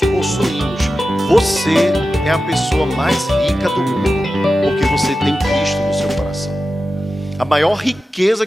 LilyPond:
<<
  \new Staff \with { instrumentName = "Clean electric guitar" } { \time 7/8 \key g \major \tempo 4 = 156 g'8 a'8 b'8 d''4 b'4 | g'8 b'8 d''8 g'8 a'4 fis''8 | g'8 a'8 b'8 d''4 b'4 | g'8 b'8 d''8 g'8 a'4 fis''8 |
<b' d'' g''>2.~ <b' d'' g''>8~ | <b' d'' g''>2.~ <b' d'' g''>8 | }
  \new Staff \with { instrumentName = "Clean electric guitar" } { \time 7/8 \key g \major << { d'8 fis'8 b16 d'16 fis'8 b8 d'8 a'8 | d'8 fis'8 d'8 e'16 fis'4.~ fis'16 | c'8 fis'8 c'8 e'2 | d'8 e'16 fis'16 d'8 fis'8 b8 d'8 a'8 |
<d b d'>2.~ <d b d'>8~ | <d b d'>2.~ <d b d'>8 | } \\ { g,4. d4 g,4 | g,4. d8 g,8 a,8 b,8 | c4. e8 c8 b,8 a,8 | g,4. d4 g,4 |
g,2.~ g,8~ | g,2.~ g,8 | } >> }
  \new Staff \with { instrumentName = "Picked electric bass" } { \clef bass \time 7/8 \key g \major g,,8. b,,8 r16 g,,16 r16 d,8 r16 g,8 d,16 | g,,8 r16 g,8. fis,,16 r16 g,,16 g,,8 r16 b,,16 r16 | c,8. e,8 r16 c,16 r16 g,8 r16 c8 g,16 | g,,8 r16 g,8. fis,,16 r16 g,,16 g,,8 r16 g,16 r16 |
g,,2.~ g,,8~ | g,,2.~ g,,8 | }
  \new DrumStaff \with { instrumentName = "Drums" } \drummode { \time 7/8 <hh bd>8 hh8 <hh sn>8 <hh bd>8 <hh bd sn>8 hh8 hh8 | <hh bd>8 hh8 <hh sn>8 <hh bd>8 <hh bd>8 hh8 hh8 | <hh bd>8 hh8 <hh sn>8 <hh bd>8 <hh bd>8 hh8 hh8 | <hh bd>8 tommh8 tommh4 <bd sn>8 sn8 tomfh8 |
<cymc bd>4 r8 sn16 sn16 bd4. | r4 r4 r4. | }
>>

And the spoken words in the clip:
possuímos. Você é a pessoa mais rica do mundo, porque você tem Cristo no seu coração. A maior riqueza